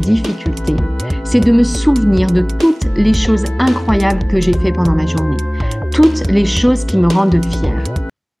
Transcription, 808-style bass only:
0.03 0.15 A2 loud
0.14 0.24 A1 loud
0.46 0.67 A1 loud
0.67 0.78 A1 loud
0.78 1.01 C2 loud
0.99 1.10 C3 loud
1.10 1.33 A1 loud
1.32 1.42 A2 loud
1.42 1.73 A1 loud
1.75 2.16 A1 loud
2.17 2.38 A1 loud
2.39 2.60 A1 loud
2.82 3.05 F1 loud
3.03 3.13 G#1 loud
3.14 3.24 F1 loud
3.25 3.58 C2 loud
3.57 3.87 F2 loud
3.89 4.09 C2 loud
4.10 4.21 F1 loud
4.21 4.52 F1 loud
4.53 4.76 D2 loud
4.75 4.85 F2 loud
4.85 5.08 D2 loud
5.07 5.17 F2 loud
5.18 5.59 D2 loud
5.60 5.81 A2 loud
5.82 6.23 D2 loud
6.25 6.48 A1 loud
6.46 6.56 B1 loud
6.57 6.67 A1 loud
6.67 6.90 A1 loud
6.89 7.01 A2 loud
7.00 7.10 A1 loud
7.32 7.52 A1 loud
7.53 7.63 A1 loud
7.64 7.87 C2 loud
7.85 7.96 C3 loud
7.96 8.10 A1 loud

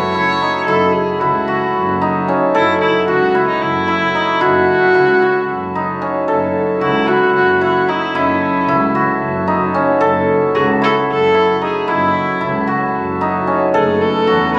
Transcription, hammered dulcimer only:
0.00 2.28 C#4 medium
0.00 0.14 E4 medium
0.00 1.47 F#4 medium
0.00 1.73 A4 medium
0.14 0.48 E4 medium
0.42 0.74 D#4 medium
0.68 1.20 E4 medium
1.21 2.07 E4 medium
1.48 3.07 F#4 medium
2.01 3.41 D#4 medium
2.28 6.01 C#4 medium
2.55 5.47 A4 medium
3.08 5.21 F#4 medium
3.35 3.87 E4 medium
3.88 4.21 E4 medium
4.15 4.47 D#4 medium
4.41 4.94 E4 medium
4.95 5.81 E4 medium
5.22 6.81 F#4 medium
5.75 7.14 D#4 medium
6.02 9.74 C#4 medium
6.28 9.21 A4 medium
6.81 8.94 F#4 medium
7.08 7.61 E4 medium
7.61 7.94 E4 medium
7.88 8.21 D#4 medium
8.15 8.68 E4 medium
8.68 9.54 E4 medium
8.95 10.54 F#4 medium
9.48 10.88 D#4 medium
9.74 13.47 C#4 medium
10.01 12.93 A4 medium
10.55 12.67 F#4 medium
10.82 11.34 E4 medium
11.34 11.68 E4 medium
11.62 11.94 D#4 medium
11.88 12.40 E4 medium
12.41 13.27 E4 medium
12.67 14.27 F#4 medium
13.21 14.59 D#4 medium
13.47 14.59 C#4 medium
13.74 14.59 A4 medium
14.27 14.59 F#4 medium
14.54 14.59 E4 medium

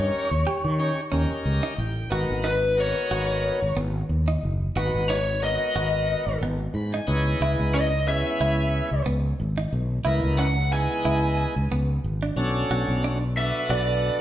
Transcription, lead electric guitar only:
0.00 1.27 C#5 medium
2.45 2.77 B4 medium
2.80 3.74 C#5 medium
5.09 5.42 C#5 medium
5.44 6.39 D#5 medium
7.75 8.07 D#5 medium
8.08 9.03 E5 medium
10.39 10.71 F#5 medium
10.73 11.68 G#5 medium
13.37 13.70 E5 medium
13.70 14.20 D5 medium

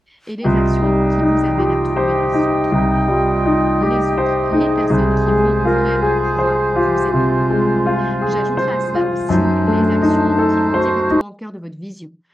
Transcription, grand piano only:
0.44 2.68 C2 soft
0.82 1.43 G3 soft
1.21 1.81 D#4 soft
1.58 2.19 G4 soft
1.96 2.57 C5 soft
2.34 2.72 D#4 soft
2.72 4.88 C2 soft
3.08 3.68 G3 soft
3.45 4.05 D#4 soft
3.82 4.40 G4 soft
4.18 4.76 C5 soft
4.53 4.90 D#4 soft
4.90 7.08 C2 soft
5.27 5.87 G#3 soft
5.65 6.24 F4 soft
6.02 6.61 G#4 soft
6.39 6.98 C5 soft
6.75 7.35 F4 soft
7.14 7.72 C3 soft
7.50 8.08 G#3 soft
7.86 8.44 F4 soft
8.21 8.79 G#4 soft
8.57 9.16 C5 soft
8.95 9.31 F4 soft
9.29 11.21 F#2 soft
9.68 10.25 A3 soft
10.02 10.61 D#4 soft
10.38 10.97 A4 soft
10.74 11.21 C5 soft
11.10 11.21 D#4 soft

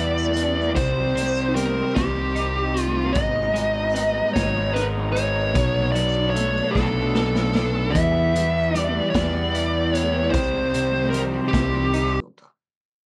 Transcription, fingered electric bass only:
0.00 0.77 E2 medium
0.77 1.81 C2 medium
1.96 3.16 C2 medium
3.16 4.20 G#1 medium
4.36 5.55 G#1 medium
5.55 6.60 B1 medium
6.75 7.95 B1 medium
7.95 8.99 E2 medium
9.14 10.33 E2 medium
10.33 11.38 C2 medium
11.53 12.20 C2 medium

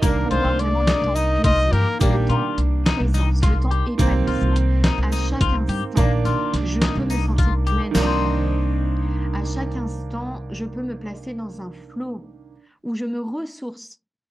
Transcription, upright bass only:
0.03 0.26 C2 medium
0.31 0.43 C2 medium
0.44 0.91 C2 medium
1.02 1.37 C2 medium
1.44 1.67 C2 medium
1.72 1.84 G2 medium
2.01 2.31 A#1 medium
2.29 2.41 C3 medium
2.57 2.92 C2 medium
3.00 3.81 C2 medium
3.99 4.22 C2 medium
4.27 4.39 C2 medium
4.41 4.88 C2 medium
4.98 5.33 C2 medium
5.41 5.64 C2 medium
5.68 5.80 G2 medium
5.97 6.26 A#1 loud
6.25 6.37 C3 medium
6.53 6.88 C2 medium
6.95 7.77 C2 medium
7.95 12.56 C2 medium

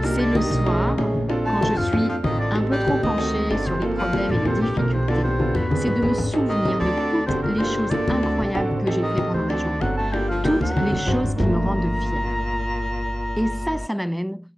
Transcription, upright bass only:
0.00 0.46 C2 medium
0.50 0.95 B1 medium
0.98 1.71 A#1 medium
1.77 2.21 F2 medium
2.24 2.97 A1 medium
3.02 3.47 D2 medium
3.50 4.24 G1 medium
4.30 4.74 A#1 medium
4.76 5.50 B1 medium
5.55 5.99 E2 medium
6.03 6.76 A1 medium
6.80 7.25 D2 medium
7.28 8.02 G1 medium
8.07 8.37 D2 medium
8.39 8.54 A#1 medium
8.55 9.29 A1 medium
9.34 9.78 D2 medium
9.81 10.55 G1 medium
10.60 10.90 D2 medium
10.92 11.07 A1 medium
11.07 11.35 G1 medium
11.39 13.88 G1 medium

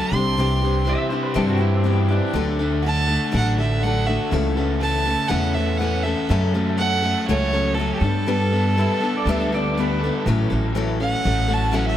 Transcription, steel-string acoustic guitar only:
0.00 0.13 F#3 medium
0.00 0.14 A3 medium
0.00 0.14 C#4 medium
0.00 0.12 A4 medium
0.13 0.38 C4 soft
0.13 0.38 D4 soft
0.13 0.37 G4 medium
0.37 0.62 C3 medium
0.37 0.62 E3 medium
0.37 0.63 C4 medium
0.37 0.62 D4 medium
0.37 0.60 G4 medium
0.61 0.85 C4 soft
0.61 0.86 D4 medium
0.61 0.86 G4 soft
0.85 1.10 E3 medium
0.85 1.11 C4 medium
0.85 1.11 D4 medium
0.85 1.09 G4 medium
1.10 1.34 C4 soft
1.10 1.35 D4 soft
1.10 1.35 G4 medium
1.34 1.60 C3 medium
1.34 1.60 E3 medium
1.34 1.59 C4 medium
1.34 1.58 D4 loud
1.34 1.56 G4 medium
1.57 1.84 C4 soft
1.57 1.84 D4 soft
1.57 1.84 G4 medium
1.84 2.09 E3 medium
1.84 2.10 C4 medium
1.84 2.10 D4 medium
1.84 2.07 G4 medium
2.08 2.35 C4 soft
2.08 2.34 D4 medium
2.08 2.34 G4 medium
2.33 2.59 D3 medium
2.33 2.59 F#3 medium
2.33 2.60 A3 medium
2.33 2.59 D4 medium
2.33 2.58 A4 loud
2.59 2.83 A3 soft
2.59 2.85 D4 medium
2.59 2.84 A4 medium
2.83 3.08 F#3 medium
2.83 3.09 A3 medium
2.83 3.08 D4 medium
2.83 3.07 A4 medium
3.08 3.32 A3 soft
3.08 3.33 D4 soft
3.08 3.33 A4 soft
3.32 3.57 D3 medium
3.32 3.58 F#3 medium
3.32 3.58 A3 medium
3.32 3.58 D4 medium
3.32 3.57 A4 medium
3.58 3.83 A3 soft
3.58 3.84 D4 soft
3.58 3.83 A4 soft
3.83 4.08 F#3 medium
3.83 4.08 A3 medium
3.83 4.07 D4 medium
3.83 4.05 A4 medium
4.07 4.31 A3 soft
4.07 4.33 D4 soft
4.07 4.32 A4 medium
4.31 4.57 C#3 medium
4.31 4.57 E3 medium
4.31 4.57 A3 medium
4.31 4.57 C#4 medium
4.31 4.56 A4 medium
4.57 4.80 A3 soft
4.57 4.82 C#4 medium
4.57 4.82 A4 medium
4.80 5.06 E3 medium
4.80 5.06 A3 medium
4.80 5.06 C#4 medium
4.80 5.05 A4 medium
5.07 5.28 A3 soft
5.07 5.29 C#4 soft
5.07 5.30 A4 medium
5.28 5.54 C#3 medium
5.28 5.55 E3 medium
5.28 5.55 A3 medium
5.28 5.55 C#4 medium
5.28 5.55 A4 medium
5.56 5.79 A3 soft
5.56 5.81 C#4 soft
5.56 5.81 A4 medium
5.79 6.05 E3 medium
5.79 6.05 A3 medium
5.79 6.06 C#4 medium
5.79 6.03 A4 medium
6.05 6.29 A3 soft
6.05 6.30 C#4 soft
6.05 6.30 A4 medium
6.29 6.54 F#2 medium
6.29 6.55 C#3 medium
6.29 6.55 F#3 medium
6.29 6.54 A3 medium
6.29 6.54 C#4 medium
6.29 6.53 A4 medium
6.54 6.77 F#3 medium
6.54 6.78 A3 medium
6.54 6.79 C#4 medium
6.54 6.79 A4 medium
6.78 7.03 F#3 medium
6.78 7.03 A3 medium
6.78 7.01 C#4 medium
6.78 7.01 A4 medium
7.02 7.29 F#3 soft
7.02 7.28 A3 soft
7.02 7.28 C#4 soft
7.02 7.28 A4 medium
7.28 7.53 F#2 medium
7.28 7.54 C#3 medium
7.28 7.54 F#3 medium
7.28 7.54 A3 medium
7.28 7.53 C#4 medium
7.28 7.51 A4 medium
7.53 7.76 F#3 soft
7.53 7.78 A3 medium
7.53 7.78 C#4 soft
7.53 7.78 A4 medium
7.77 8.03 F#3 medium
7.77 8.04 A3 medium
7.77 8.04 C#4 medium
7.77 8.01 A4 medium
8.02 8.27 B3 soft
8.02 8.26 D4 medium
8.02 8.28 A4 medium
8.27 8.52 G3 medium
8.27 8.53 B3 medium
8.27 8.52 D4 medium
8.27 8.51 A4 medium
8.53 8.77 B3 soft
8.53 8.78 D4 soft
8.53 8.77 A4 medium
8.77 9.02 G3 medium
8.77 9.02 B3 medium
8.77 9.02 D4 medium
8.77 8.99 A4 medium
9.00 9.27 D4 soft
9.00 9.26 A4 medium
9.04 9.28 B3 medium
9.27 9.52 G3 medium
9.27 9.53 B3 medium
9.27 9.53 D4 loud
9.27 9.51 A4 loud
9.52 9.77 B3 medium
9.52 9.78 D4 medium
9.52 9.77 A4 medium
9.77 10.02 G3 medium
9.77 10.02 B3 medium
9.77 10.03 D4 medium
9.77 10.02 A4 medium
10.04 10.27 B3 soft
10.04 10.28 D4 medium
10.04 10.27 A4 medium
10.27 10.52 A2 medium
10.27 10.51 E3 medium
10.27 10.52 F#3 medium
10.27 10.51 A3 medium
10.27 10.50 C#4 medium
10.27 10.49 A4 medium
10.50 10.75 F#3 soft
10.50 10.75 A3 medium
10.50 10.76 C#4 medium
10.50 10.75 A4 medium
10.75 11.00 A2 medium
10.75 11.00 E3 medium
10.75 11.01 F#3 medium
10.75 11.01 A3 medium
10.75 11.00 C#4 medium
10.75 10.99 A4 medium
11.00 11.23 F#3 soft
11.00 11.24 A3 soft
11.00 11.25 C#4 soft
11.00 11.25 A4 soft
11.25 11.50 F#3 medium
11.25 11.49 A3 medium
11.25 11.48 C#4 medium
11.25 11.47 A4 medium
11.48 11.72 F#3 soft
11.48 11.72 A3 soft
11.48 11.73 C#4 soft
11.48 11.73 A4 medium
11.71 11.96 A2 medium
11.71 11.96 E3 medium
11.71 11.96 F#3 medium
11.71 11.96 A3 medium
11.71 11.96 C#4 medium
11.71 11.96 A4 medium

